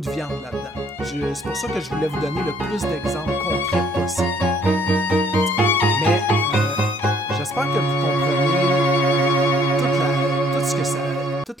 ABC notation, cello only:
X:1
M:4/4
L:1/8
Q:1/4=126
K:Db
V:1 name="Cello" clef=bass
D,, D,, D,, D,, D,, D,, D,, D,, | C,, C,, C,, C,, D,, D,, D,, D,, | F,, F,, F,, F,, G,, G,, G,, G,, | A,, A,, A,, A,, A,, A,, A,, A,, |
D,8- | D,8 |]